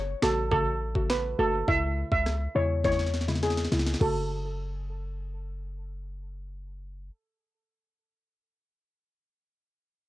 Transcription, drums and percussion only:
0.22 finger snap, snare
0.51 kick
0.95 kick
1.10 finger snap, snare
1.68 kick
2.12 kick
2.26 cross-stick, snare
2.84 kick, snare
2.92 snare
2.99 snare
3.06 snare
3.14 snare
3.21 snare
3.28 snare
3.35 snare
3.43 snare
3.50 snare
3.57 snare
3.65 snare
3.72 snare
3.79 snare
3.87 snare
3.94 snare
4.01 kick, crash

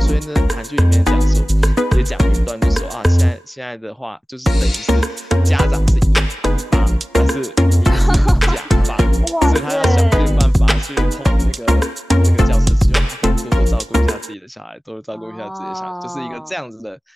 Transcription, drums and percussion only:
0.08 shaker
0.22 shaker
0.36 kick, shaker
0.50 cross-stick, shaker
0.64 shaker
0.78 cross-stick, shaker
0.92 shaker
1.06 shaker
1.21 shaker
1.35 shaker
1.49 shaker
1.63 cross-stick, shaker
1.77 shaker
1.91 kick, cross-stick, shaker
2.06 shaker
2.20 kick, shaker
2.34 shaker
2.48 shaker
2.62 kick, shaker
2.76 cross-stick, shaker
2.91 shaker
3.05 cross-stick, shaker
3.19 shaker
4.46 kick, crash, shaker
4.60 shaker
4.74 closed hi-hat, shaker
4.89 shaker
5.03 cross-stick, shaker
5.17 shaker
5.31 cross-stick, closed hi-hat, shaker
5.45 shaker
5.59 kick, shaker
5.74 shaker
5.88 kick, closed hi-hat, shaker
6.02 kick, shaker
6.16 cross-stick, clap, shaker
6.30 shaker
6.44 cross-stick, closed hi-hat, shaker
6.59 shaker
6.73 kick, shaker
6.87 shaker
7.01 closed hi-hat, shaker
7.15 shaker
7.29 cross-stick, shaker
7.43 shaker
7.57 closed hi-hat, shaker
7.72 shaker
7.86 kick, shaker
8.00 shaker
8.14 kick, closed hi-hat, shaker
8.28 kick, shaker
8.42 cross-stick, clap, shaker
8.56 shaker
8.71 kick, closed hi-hat, shaker
8.85 shaker
8.99 kick, shaker
9.13 shaker
9.27 closed hi-hat, shaker
9.42 shaker
9.56 cross-stick, shaker
9.70 shaker
9.84 cross-stick, closed hi-hat, shaker
9.98 shaker
10.12 kick, shaker
10.26 shaker
10.41 kick, closed hi-hat, shaker
10.55 kick, shaker
10.69 cross-stick, clap, shaker
10.83 shaker
10.97 cross-stick, closed hi-hat, shaker
11.11 shaker
11.25 kick, shaker
11.40 shaker
11.54 closed hi-hat, shaker
11.68 shaker
11.82 cross-stick, shaker
11.96 shaker
12.10 closed hi-hat, shaker
12.25 shaker
12.39 kick, shaker
12.53 shaker
12.67 kick, closed hi-hat, shaker
12.81 kick, shaker
12.95 cross-stick, clap, shaker
13.09 shaker
13.24 closed hi-hat, shaker
13.38 shaker
13.52 kick, shaker
13.66 shaker
13.80 closed hi-hat, shaker
13.95 shaker
14.08 cross-stick, shaker
14.23 shaker

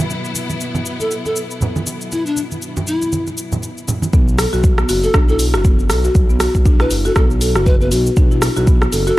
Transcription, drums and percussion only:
0.10 muted conga, shaker
0.25 shaker
0.35 muted conga, shaker
0.50 high conga, shaker
0.61 shaker
0.75 muted conga, high conga, shaker
0.86 shaker
1.00 muted conga, shaker
1.11 shaker
1.26 muted conga, shaker
1.36 shaker
1.51 shaker
1.61 muted conga, high conga, low conga, shaker
1.76 high conga, shaker
1.87 muted conga, shaker
2.01 shaker
2.12 muted conga, shaker
2.26 shaker
2.37 muted conga, shaker
2.52 high conga, shaker
2.62 shaker
2.77 muted conga, high conga, shaker
2.87 shaker
3.02 muted conga, shaker
3.13 high conga, shaker
3.27 muted conga, shaker
3.38 shaker
3.52 high conga, low conga, shaker
3.62 muted conga, shaker
3.78 shaker
3.88 muted conga, high conga, low conga, shaker
4.02 high conga, shaker
4.13 kick, shaker
4.28 shaker
4.39 cross-stick, open hi-hat, shaker
4.53 shaker
4.64 kick, shaker
4.78 cross-stick, shaker
4.89 open hi-hat, shaker
5.03 shaker
5.14 kick, cross-stick, shaker
5.29 shaker
5.39 open hi-hat, shaker
5.54 cross-stick, shaker
5.65 kick, shaker
5.79 shaker
5.90 cross-stick, open hi-hat, shaker
6.04 shaker
6.15 kick, shaker
6.30 shaker
6.40 cross-stick, open hi-hat, shaker
6.55 kick, shaker
6.66 kick, shaker
6.80 cross-stick, shaker
6.91 open hi-hat, shaker
7.05 shaker
7.16 kick, cross-stick, shaker
7.31 shaker
7.41 open hi-hat, shaker
7.56 cross-stick, shaker
7.66 kick, shaker
7.81 shaker
7.91 open hi-hat, shaker
8.06 shaker
8.17 kick, shaker
8.31 shaker
8.42 cross-stick, open hi-hat, shaker
8.57 shaker
8.67 kick, shaker
8.82 cross-stick, shaker
8.92 open hi-hat, shaker
9.07 shaker

